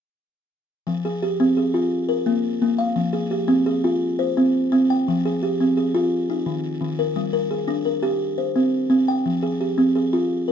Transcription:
0, 0, Header, 1, 2, 480
1, 0, Start_track
1, 0, Tempo, 349243
1, 1193, Time_signature, 12, 3, 24, 8
1, 14448, End_track
2, 0, Start_track
2, 0, Title_t, "Kalimba"
2, 0, Program_c, 0, 108
2, 1192, Note_on_c, 0, 53, 74
2, 1443, Note_on_c, 0, 68, 60
2, 1673, Note_off_c, 0, 53, 0
2, 1684, Note_on_c, 0, 67, 61
2, 1924, Note_on_c, 0, 60, 74
2, 2140, Note_off_c, 0, 68, 0
2, 2157, Note_on_c, 0, 68, 57
2, 2392, Note_on_c, 0, 65, 68
2, 2399, Note_off_c, 0, 60, 0
2, 2399, Note_off_c, 0, 67, 0
2, 2633, Note_off_c, 0, 65, 0
2, 2867, Note_on_c, 0, 70, 61
2, 2876, Note_off_c, 0, 68, 0
2, 3108, Note_on_c, 0, 58, 75
2, 3583, Note_off_c, 0, 58, 0
2, 3591, Note_off_c, 0, 70, 0
2, 3599, Note_on_c, 0, 58, 72
2, 3828, Note_on_c, 0, 77, 58
2, 4066, Note_on_c, 0, 53, 74
2, 4077, Note_off_c, 0, 58, 0
2, 4301, Note_on_c, 0, 68, 59
2, 4311, Note_off_c, 0, 77, 0
2, 4548, Note_on_c, 0, 67, 57
2, 4551, Note_off_c, 0, 53, 0
2, 4783, Note_on_c, 0, 60, 73
2, 5017, Note_off_c, 0, 68, 0
2, 5034, Note_on_c, 0, 68, 61
2, 5269, Note_off_c, 0, 60, 0
2, 5272, Note_off_c, 0, 67, 0
2, 5279, Note_on_c, 0, 65, 71
2, 5517, Note_off_c, 0, 65, 0
2, 5755, Note_off_c, 0, 68, 0
2, 5758, Note_on_c, 0, 72, 60
2, 6009, Note_on_c, 0, 60, 71
2, 6471, Note_off_c, 0, 60, 0
2, 6477, Note_off_c, 0, 72, 0
2, 6487, Note_on_c, 0, 60, 76
2, 6737, Note_on_c, 0, 79, 57
2, 6962, Note_off_c, 0, 60, 0
2, 6987, Note_on_c, 0, 53, 79
2, 7207, Note_off_c, 0, 79, 0
2, 7222, Note_on_c, 0, 68, 62
2, 7451, Note_off_c, 0, 53, 0
2, 7459, Note_on_c, 0, 67, 59
2, 7703, Note_on_c, 0, 60, 66
2, 7916, Note_off_c, 0, 68, 0
2, 7932, Note_on_c, 0, 68, 57
2, 8167, Note_off_c, 0, 67, 0
2, 8169, Note_off_c, 0, 60, 0
2, 8171, Note_on_c, 0, 65, 73
2, 8403, Note_off_c, 0, 65, 0
2, 8644, Note_off_c, 0, 68, 0
2, 8655, Note_on_c, 0, 63, 54
2, 8881, Note_on_c, 0, 51, 72
2, 9340, Note_off_c, 0, 51, 0
2, 9357, Note_on_c, 0, 51, 68
2, 9365, Note_off_c, 0, 63, 0
2, 9606, Note_on_c, 0, 70, 56
2, 9836, Note_off_c, 0, 51, 0
2, 9840, Note_on_c, 0, 55, 74
2, 10059, Note_off_c, 0, 70, 0
2, 10075, Note_on_c, 0, 70, 60
2, 10317, Note_on_c, 0, 68, 57
2, 10318, Note_off_c, 0, 55, 0
2, 10550, Note_on_c, 0, 62, 73
2, 10775, Note_off_c, 0, 70, 0
2, 10792, Note_on_c, 0, 70, 57
2, 11030, Note_on_c, 0, 67, 74
2, 11032, Note_off_c, 0, 62, 0
2, 11036, Note_off_c, 0, 68, 0
2, 11272, Note_off_c, 0, 67, 0
2, 11513, Note_off_c, 0, 70, 0
2, 11515, Note_on_c, 0, 72, 51
2, 11760, Note_on_c, 0, 60, 64
2, 12213, Note_off_c, 0, 60, 0
2, 12229, Note_on_c, 0, 60, 68
2, 12234, Note_off_c, 0, 72, 0
2, 12484, Note_on_c, 0, 79, 61
2, 12711, Note_off_c, 0, 60, 0
2, 12723, Note_on_c, 0, 53, 70
2, 12955, Note_on_c, 0, 68, 59
2, 12958, Note_off_c, 0, 79, 0
2, 13198, Note_off_c, 0, 53, 0
2, 13202, Note_on_c, 0, 67, 54
2, 13438, Note_on_c, 0, 60, 67
2, 13664, Note_off_c, 0, 68, 0
2, 13681, Note_on_c, 0, 68, 58
2, 13915, Note_off_c, 0, 60, 0
2, 13916, Note_off_c, 0, 67, 0
2, 13924, Note_on_c, 0, 65, 68
2, 14157, Note_off_c, 0, 65, 0
2, 14395, Note_off_c, 0, 68, 0
2, 14403, Note_on_c, 0, 70, 54
2, 14448, Note_off_c, 0, 70, 0
2, 14448, End_track
0, 0, End_of_file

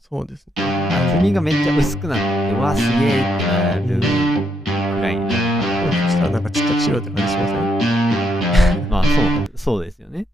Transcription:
0, 0, Header, 1, 2, 480
1, 0, Start_track
1, 0, Tempo, 625652
1, 456, Time_signature, 4, 2, 24, 8
1, 7260, End_track
2, 0, Start_track
2, 0, Title_t, "Overdriven electric guitar"
2, 0, Program_c, 0, 29
2, 444, Note_on_c, 0, 43, 97
2, 683, Note_off_c, 0, 43, 0
2, 693, Note_on_c, 0, 41, 98
2, 921, Note_off_c, 0, 41, 0
2, 924, Note_on_c, 0, 43, 62
2, 1122, Note_off_c, 0, 43, 0
2, 1164, Note_on_c, 0, 50, 97
2, 1398, Note_on_c, 0, 43, 66
2, 1402, Note_off_c, 0, 50, 0
2, 1598, Note_off_c, 0, 43, 0
2, 1653, Note_on_c, 0, 43, 89
2, 2126, Note_off_c, 0, 43, 0
2, 2132, Note_on_c, 0, 46, 104
2, 2366, Note_off_c, 0, 46, 0
2, 2370, Note_on_c, 0, 43, 104
2, 2604, Note_off_c, 0, 43, 0
2, 2607, Note_on_c, 0, 41, 99
2, 2843, Note_off_c, 0, 41, 0
2, 2857, Note_on_c, 0, 43, 66
2, 3048, Note_off_c, 0, 43, 0
2, 3094, Note_on_c, 0, 50, 87
2, 3327, Note_off_c, 0, 50, 0
2, 3341, Note_on_c, 0, 43, 70
2, 3530, Note_off_c, 0, 43, 0
2, 3581, Note_on_c, 0, 43, 91
2, 4051, Note_off_c, 0, 43, 0
2, 4068, Note_on_c, 0, 46, 102
2, 4294, Note_off_c, 0, 46, 0
2, 4307, Note_on_c, 0, 43, 102
2, 4534, Note_off_c, 0, 43, 0
2, 4543, Note_on_c, 0, 41, 106
2, 4772, Note_off_c, 0, 41, 0
2, 4794, Note_on_c, 0, 43, 71
2, 4977, Note_off_c, 0, 43, 0
2, 5029, Note_on_c, 0, 50, 94
2, 5255, Note_off_c, 0, 50, 0
2, 5270, Note_on_c, 0, 43, 69
2, 5455, Note_off_c, 0, 43, 0
2, 5509, Note_on_c, 0, 43, 98
2, 5976, Note_off_c, 0, 43, 0
2, 5989, Note_on_c, 0, 46, 102
2, 6216, Note_off_c, 0, 46, 0
2, 6224, Note_on_c, 0, 43, 97
2, 6453, Note_off_c, 0, 43, 0
2, 6458, Note_on_c, 0, 41, 94
2, 6691, Note_off_c, 0, 41, 0
2, 6697, Note_on_c, 0, 43, 65
2, 6889, Note_off_c, 0, 43, 0
2, 6934, Note_on_c, 0, 50, 98
2, 7169, Note_off_c, 0, 50, 0
2, 7182, Note_on_c, 0, 43, 70
2, 7260, Note_off_c, 0, 43, 0
2, 7260, End_track
0, 0, End_of_file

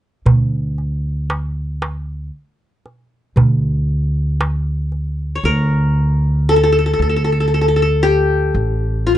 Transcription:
0, 0, Header, 1, 4, 480
1, 0, Start_track
1, 0, Tempo, 1034483
1, 119, Time_signature, 10, 3, 24, 8
1, 4255, End_track
2, 0, Start_track
2, 0, Title_t, "Qanun"
2, 0, Program_c, 0, 107
2, 2485, Note_on_c, 0, 73, 51
2, 2529, Note_on_c, 0, 70, 81
2, 2958, Note_off_c, 0, 73, 0
2, 3011, Note_on_c, 0, 69, 86
2, 3039, Note_off_c, 0, 70, 0
2, 3043, Note_off_c, 0, 69, 0
2, 3045, Note_on_c, 0, 69, 61
2, 3077, Note_off_c, 0, 69, 0
2, 3079, Note_on_c, 0, 69, 67
2, 3118, Note_off_c, 0, 69, 0
2, 3120, Note_on_c, 0, 69, 58
2, 3147, Note_off_c, 0, 69, 0
2, 3149, Note_on_c, 0, 69, 53
2, 3181, Note_off_c, 0, 69, 0
2, 3183, Note_on_c, 0, 69, 49
2, 3216, Note_off_c, 0, 69, 0
2, 3218, Note_on_c, 0, 69, 56
2, 3256, Note_off_c, 0, 69, 0
2, 3258, Note_on_c, 0, 69, 50
2, 3290, Note_off_c, 0, 69, 0
2, 3292, Note_on_c, 0, 69, 55
2, 3322, Note_off_c, 0, 69, 0
2, 3324, Note_on_c, 0, 69, 47
2, 3360, Note_off_c, 0, 69, 0
2, 3361, Note_on_c, 0, 69, 60
2, 3396, Note_off_c, 0, 69, 0
2, 3398, Note_on_c, 0, 69, 42
2, 3433, Note_off_c, 0, 69, 0
2, 3435, Note_on_c, 0, 69, 51
2, 3467, Note_off_c, 0, 69, 0
2, 3469, Note_on_c, 0, 69, 44
2, 3497, Note_off_c, 0, 69, 0
2, 3499, Note_on_c, 0, 69, 55
2, 3531, Note_off_c, 0, 69, 0
2, 3533, Note_on_c, 0, 69, 54
2, 3562, Note_off_c, 0, 69, 0
2, 3564, Note_on_c, 0, 69, 58
2, 3599, Note_off_c, 0, 69, 0
2, 3601, Note_on_c, 0, 69, 55
2, 3628, Note_off_c, 0, 69, 0
2, 3629, Note_on_c, 0, 69, 63
2, 3725, Note_on_c, 0, 67, 83
2, 4173, Note_off_c, 0, 69, 0
2, 4207, Note_on_c, 0, 65, 69
2, 4243, Note_off_c, 0, 65, 0
2, 4255, Note_off_c, 0, 67, 0
2, 4255, End_track
3, 0, Start_track
3, 0, Title_t, "Upright bass"
3, 0, Program_c, 1, 32
3, 119, Note_on_c, 1, 38, 60
3, 1062, Note_off_c, 1, 38, 0
3, 1559, Note_on_c, 1, 38, 73
3, 2502, Note_off_c, 1, 38, 0
3, 2521, Note_on_c, 1, 38, 73
3, 3223, Note_off_c, 1, 38, 0
3, 3243, Note_on_c, 1, 38, 74
3, 3944, Note_off_c, 1, 38, 0
3, 3965, Note_on_c, 1, 33, 76
3, 4255, Note_off_c, 1, 33, 0
3, 4255, End_track
4, 0, Start_track
4, 0, Title_t, "Darbuka"
4, 122, Note_on_c, 9, 64, 63
4, 168, Note_off_c, 9, 64, 0
4, 363, Note_on_c, 9, 62, 20
4, 409, Note_off_c, 9, 62, 0
4, 603, Note_on_c, 9, 63, 50
4, 649, Note_off_c, 9, 63, 0
4, 845, Note_on_c, 9, 63, 51
4, 891, Note_off_c, 9, 63, 0
4, 1325, Note_on_c, 9, 62, 20
4, 1372, Note_off_c, 9, 62, 0
4, 1564, Note_on_c, 9, 64, 65
4, 1610, Note_off_c, 9, 64, 0
4, 2044, Note_on_c, 9, 63, 57
4, 2091, Note_off_c, 9, 63, 0
4, 2282, Note_on_c, 9, 62, 17
4, 2329, Note_off_c, 9, 62, 0
4, 4255, End_track
0, 0, End_of_file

